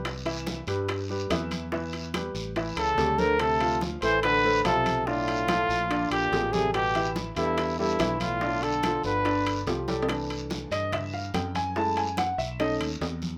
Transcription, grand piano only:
Already playing: G3 G4 B4
0.26 E3 E4 E5
0.67 G3 G4 B4
1.10 G3 G4 B4
1.31 E3 E4 E5
1.72 E3 E4 E5
2.15 G3 G4 B4
2.57 E3 E4 E5
2.98 G3 G4 A4
3.19 A3 A4 C5
3.61 F3 F4 F5
4.03 A3 A4 C5
4.45 A3 A4 C5
4.65 F3 F4 F5
5.07 D3 D4 D5
5.48 F3 F4 A4
5.90 D3 D4 D5
6.32 F3 F4 G#4
6.53 G3 G4 A4
6.95 E3 E4 E5
7.37 G3 G4 A4
7.79 G3 G4 A4
7.99 E3 E4 E5
8.42 D3 D4 D5
8.84 F3 F4 A4
9.25 D3 D4 D5
9.68 F3 F4 G4
9.88 G3 G4 A4
10.08 E3 A3 D4
10.72 D#5
10.93 E5
11.14 F5
11.34 G5
11.56 G#5
11.76 G#3 A3 E4 A5
11.97 G#5
12.18 F#5
12.38 E5
12.59 A3 C#4 D#4 D#5

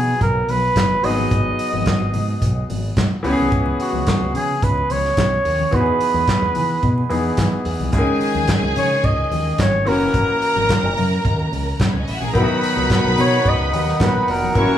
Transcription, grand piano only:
Already playing: F#3 B3 D#4 B4
1.02 F#3 B3 D#4 G#4
3.23 E3 B3 C#4 G4
3.33 G#4
5.71 E3 B3 D#4 F#4
5.81 G#4
7.09 E3 B3 D#4 G#4
7.91 C#3 G#3 C#4 G#4
7.98 D#3
9.85 E3 A#3 C#4 F#4
12.33 D#3 F#3 B3 E4
12.43 F#4
14.00 D#3 A#3 B3 F#4
14.54 E3 A#3 C#4 E4
14.63 F#4

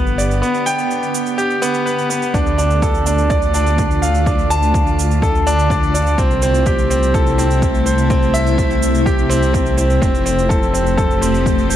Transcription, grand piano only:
Already playing: B3 G4 B4
0.18 D5
0.42 B3
0.66 G5
1.38 G4
1.62 B3
1.86 B4
2.10 B3
2.34 D4
2.58 D4
2.82 A4
3.06 D4
3.30 D5
3.54 D4
4.02 F5
4.26 D4
4.50 A5
5.23 A4
5.47 D4
5.71 D5
5.95 D4
6.18 C4
6.43 C4
6.67 G4
6.90 C4
7.14 A4
7.38 C4
7.86 C5
8.10 C4
8.34 E5
9.06 G4
9.29 C4
9.53 C4
9.78 C4
10.02 C4
10.26 C4
10.49 A4
10.74 C4
10.97 A4
11.22 C4
11.70 C5

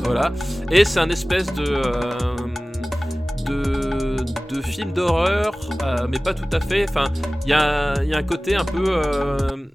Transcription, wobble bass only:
0.05 B1
0.41 F#1
1.30 B1
1.66 C#2
1.76 F#1
2.20 D#2
2.75 D#2
2.92 D#2
3.28 D#1
4.18 D#2
4.63 D#2
4.72 F#2
5.08 D#2
5.62 D#2
5.80 D#2
6.16 D#1
7.06 D#2
7.42 D#1
7.96 B1
8.49 B1
8.67 B1
9.04 F#1

